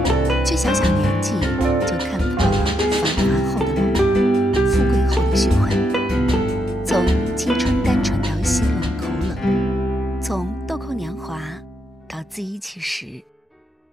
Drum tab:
HH |x--x--x--x--x--x--x--x--|x--x--x--x--------------|x--x--x--x--x--x--x--x--|x--x--x--x--x--x--x--x--|
SD |r-----------r--------r--|------r-----o-o-o-o-o-o-|r-----------r--------r--|------r--------r--------|
BD |o-----------o--------o--|o--------o--o-----------|o-----------o--------o--|o-----------o--------o--|

HH |x--x--x--x--x--x--x--x--|x--x--x--x--x--x--x--x--|------------------------|------------------------|
SD |r-----------r--------r--|------r--------r--------|------------------------|------------------------|
BD |o-----------o--------o--|o--------o--o--------o--|------------------------|------------------------|